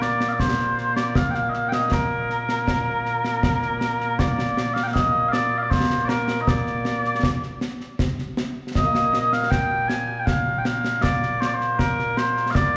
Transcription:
Already playing: A#2 A#3
0.02 D5, snare
0.20 snare
0.29 D5 F5
0.39 C5, concert bass drum, snare
0.78 snare
0.97 D5, snare
1.15 F5, concert bass drum, snare
1.31 G5, snare
1.35 F5
1.49 D#5
1.54 F5, snare
1.69 G5, snare
1.73 D#5
1.92 A#4, concert bass drum, snare
2.30 snare
2.49 snare
2.68 concert bass drum, snare
3.05 snare
3.24 snare
3.43 concert bass drum, snare
3.62 snare
3.81 snare
4.00 snare
4.19 D5, concert bass drum, snare
4.39 snare
4.57 snare
4.74 F5, snare
4.83 F5 G5
4.94 D#5, concert bass drum, snare
5.29 D5 F5
5.33 snare
5.58 F5
5.62 D5
5.71 C5, concert bass drum, snare
5.90 snare
6.05 A#4 D5, snare
6.28 snare
6.41 D#5
6.47 D5, concert bass drum, snare
6.66 snare
6.85 snare
7.04 snare
7.23 concert bass drum, snare
7.43 snare
7.61 snare
7.80 snare
7.99 concert bass drum, snare
8.19 snare
8.37 snare
8.75 A#2 A#3 D#5, concert bass drum, snare
8.95 snare
9.14 snare
9.33 F5, snare
9.50 G5, concert bass drum, snare
9.88 G#5, snare
10.20 G5
10.26 F5, concert bass drum, snare
10.58 G5
10.65 F5, snare
10.85 snare
11.02 D5, concert bass drum, snare
11.23 snare
11.41 C5, snare
11.47 D5
11.54 C5
11.61 snare
11.79 A#4, concert bass drum, snare
11.99 snare
12.17 C5, snare
12.37 snare
12.51 D5 F5
12.55 concert bass drum, snare

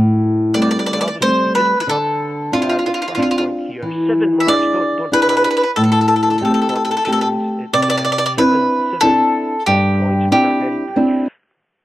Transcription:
Already playing: A2
0.54 G3 A3 C4 D5
0.62 D5
0.71 D5
0.79 D5
0.86 D5
0.93 D5
1.01 D5
1.08 D5
1.21 G3 A3 C4 C5
1.55 B4
1.80 B4
1.87 D3 A4
2.52 C4 D4 F4
2.62 F4
2.69 F4
2.79 F4
2.86 F4
2.94 F4
3.02 F4
3.08 F4
3.15 C4 D4 F4
3.23 F4
3.31 F4
3.38 F4
3.82 E3
4.40 E5
4.47 D4 E4 G#4 D5
5.12 D4 E4 G#4 B4
5.22 B4
5.29 B4
5.37 B4
5.44 B4
5.51 B4
5.57 B4
5.63 B4
5.76 A2 A4
5.84 A4
5.92 A4
6.01 A4
6.08 A4
6.16 A4
6.23 A4
6.30 A4
6.38 A3 C4 A4
6.42 G4 A4
6.54 A4
6.62 A4
6.69 A4
6.76 A4
6.85 A4
6.91 A4
6.97 A4
7.05 A3 C4 G4 A4
7.13 A4
7.21 A4
7.73 C3 D5
7.82 D5
7.90 D5
7.98 D5
8.05 D5
8.12 D5
8.18 D5
8.26 D5
8.37 C4 D4 E4 B4
9.01 C4 D4 E4 A4
9.66 G2 G4
10.31 C4 D4 E4 G4
10.96 C4 D4 E4

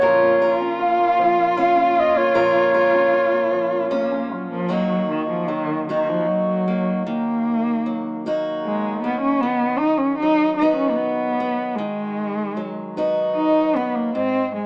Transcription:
Already playing: A#3 C#4 F#4 C#5
0.02 A#2 F3 F4 A#4
0.23 A#3
0.42 F4 A#4
0.61 C#4
0.79 F4 F5
0.98 A#3
1.19 F3
1.37 A#3
1.57 C#4 F4 F5
1.76 C#4
1.96 F4 D#5
2.15 A#3 C#5
2.35 A#2 F3 A#4
2.55 A#3
2.74 F4 A#4
2.94 C#4
3.13 F4
3.33 A#3
3.52 F3
3.72 A#3
3.91 A#3 C#4 F4
4.12 C#4
4.31 F#3 F4
4.50 F3 A#3
4.69 D#3 F#3 A#3 D#4 F#4
5.10 D#3
5.29 F3
5.48 D#3 F#3
5.88 D#3 A#3 D#4 F#4
6.09 F3
6.28 F#3
6.68 A#3
7.07 D#3 A#3
7.86 F#3
8.26 A#3 D#4 F#4
8.64 G#3
9.03 A#3 B3
9.21 C#4
9.41 D#3 B3
9.78 D#4
9.98 C#4
10.18 D#4
10.22 F#3
10.56 D#4
10.62 B3 D#4 F#4
10.76 C#4
10.90 A#3
10.96 B3
11.40 B3
11.76 D#3 G#3
12.57 F#3
12.97 B3 D#4 F#4
13.36 D#4
13.76 B3
13.95 A#3
14.15 G#2 C4
14.56 G#3

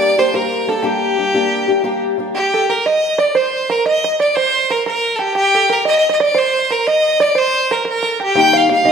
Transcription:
Already playing: G3 A#3 D4 G4 D5
0.17 A#3 D4 G4 C5
0.33 G3 A#3 D4 G4 A#4
0.67 G3 A#3 D4 G4 A4
0.82 G3 A#3 D4 G4
1.18 G3 A#3 D4 G4
1.34 G3 A#3 D4 G4
1.68 A#3 D4 G4
1.84 G3 A#3 D4 G4
2.18 G3 A#3 D4 G4
2.35 G4
2.54 A4
2.69 A#4
2.86 D#5
3.18 D5
3.35 C5
3.70 A#4
3.86 D#5
4.04 D#5
4.20 D5
4.36 C5
4.70 A#4
4.86 A#4
5.16 G4 A4
5.21 G4
5.35 G4
5.55 A4
5.69 A#4
5.85 D#5
5.98 D#5
6.09 D#5
6.20 D5
6.35 C5
6.70 A#4
6.87 D#5
7.20 D5
7.35 C5
7.71 A#4
7.85 A#4
7.89 A#4
8.03 A4
8.20 G4
8.35 D#3 G3 A#3 D#4 G4 G5
8.40 G5
8.53 F5
8.69 G3 A#3 D#4 G4 F5
8.84 D#3 G3 A#3 D#4 G4 D#5

